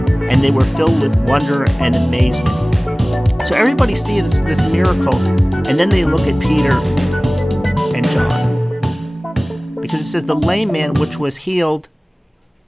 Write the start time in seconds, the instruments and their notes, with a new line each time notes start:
0.06 fingered electric bass A1, analog polysynth E3 A3 C#4, clean electric guitar A4, kick, closed hi-hat, shaker
0.21 clean electric guitar A4
0.33 clean electric guitar A5, finger snap, open hi-hat, high conga, low conga, shaker
0.47 fingered electric bass A2, shaker
0.59 kick, snare, closed hi-hat, shaker
0.74 clean electric guitar E4
0.86 fingered electric bass A2, analog polysynth E3 A3 C#4, finger snap, open hi-hat, low conga, shaker
1.01 clean electric guitar A4, closed hi-hat, shaker
1.13 kick, closed hi-hat, shaker
1.27 fingered electric bass A1, clean electric guitar A4, closed hi-hat
1.40 clean electric guitar A5, open hi-hat, shaker
1.53 closed hi-hat, shaker
1.66 kick, snare, closed hi-hat, shaker
1.80 fingered electric bass E2, clean electric guitar E4
1.93 clean electric guitar E5, open hi-hat, low conga, shaker
2.07 shaker
2.19 fingered electric bass D2, analog polysynth E3 B3 D4 F#4, clean electric guitar D5, kick, closed hi-hat, shaker
2.33 clean electric guitar D5, open hi-hat
2.46 clean electric guitar D6, finger snap, open hi-hat, high conga, low conga, shaker
2.60 fingered electric bass A1, shaker
2.72 kick, snare, closed hi-hat, shaker
2.86 clean electric guitar A4
2.98 fingered electric bass A1, analog polysynth E3 B3 D4 F#4, open hi-hat, low conga, shaker
3.13 clean electric guitar D5, closed hi-hat, shaker
3.26 kick, closed hi-hat, shaker
3.39 fingered electric bass D2, clean electric guitar D5, closed hi-hat
3.52 clean electric guitar D6, open hi-hat, shaker
3.66 closed hi-hat, shaker
3.79 kick, snare, closed hi-hat, shaker
3.92 fingered electric bass A1, clean electric guitar A4
4.05 clean electric guitar A5, open hi-hat, shaker
4.19 shaker
4.31 fingered electric bass F#1, analog polysynth F#3 C#4 E4 A4, clean electric guitar F#4, kick, closed hi-hat, shaker
4.46 clean electric guitar F#4
4.58 clean electric guitar F#5, finger snap, open hi-hat, high conga, low conga, shaker
4.72 fingered electric bass F#2, shaker
4.85 kick, snare, closed hi-hat, shaker
4.99 clean electric guitar C#4
5.10 fingered electric bass F#2, analog polysynth F#3 C#4 E4 A4, finger snap, open hi-hat, low conga, shaker
5.25 clean electric guitar F#4, closed hi-hat, shaker
5.38 kick, closed hi-hat, shaker
5.52 fingered electric bass F#1, clean electric guitar F#4, closed hi-hat
5.64 clean electric guitar F#5, open hi-hat, shaker
5.78 closed hi-hat, shaker
5.91 kick, snare, closed hi-hat, shaker
6.05 fingered electric bass C#2, clean electric guitar C#4
6.18 clean electric guitar C#5, open hi-hat, low conga, shaker
6.33 shaker
6.43 fingered electric bass B1, analog polysynth F#3 B3 D4 A4, clean electric guitar B4, closed hi-hat, shaker
6.58 clean electric guitar B4, open hi-hat
6.71 clean electric guitar B5, finger snap, open hi-hat, high conga, low conga, shaker
6.85 fingered electric bass F#1, snare, shaker
6.97 snare, closed hi-hat, shaker
7.11 clean electric guitar F#4, closed hi-hat
7.24 fingered electric bass F#1, analog polysynth F#3 B3 D4 A4, open hi-hat, low conga, shaker
7.37 clean electric guitar B4, closed hi-hat, shaker
7.51 closed hi-hat, high tom, shaker
7.64 fingered electric bass F#1, clean electric guitar B4, closed hi-hat, high tom
7.77 clean electric guitar B5, open hi-hat, high conga, shaker
7.91 closed hi-hat, mid tom, shaker
8.03 snare, closed hi-hat, mid tom, shaker
8.17 fingered electric bass F#1, clean electric guitar F#4, closed hi-hat
8.30 clean electric guitar F#5, mid tom, open hi-hat, shaker
8.44 mid tom, shaker
8.56 analog polysynth E3 A3 C#4, clean electric guitar A4, shaker
8.71 clean electric guitar A4
8.83 clean electric guitar A5, finger snap, open hi-hat, high conga, low conga, shaker
8.98 shaker
9.09 shaker
9.24 clean electric guitar E4
9.36 finger snap, open hi-hat, low conga, shaker
9.50 clean electric guitar A4, shaker
9.64 shaker
9.77 clean electric guitar A4
9.89 clean electric guitar A5, open hi-hat, shaker
10.04 shaker
10.16 shaker
10.30 clean electric guitar E4
10.42 clean electric guitar E5, open hi-hat, low conga, shaker
10.57 shaker
10.68 analog polysynth E3 B3 D4 F#4, clean electric guitar D5, shaker
10.83 clean electric guitar D5
10.95 clean electric guitar D6, finger snap, open hi-hat, high conga, low conga, shaker
11.09 shaker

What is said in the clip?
and they were filled with wonder and amazement. So everybody sees this, this miracle, and then they look at Peter and John. Because it says, The lame man which was healed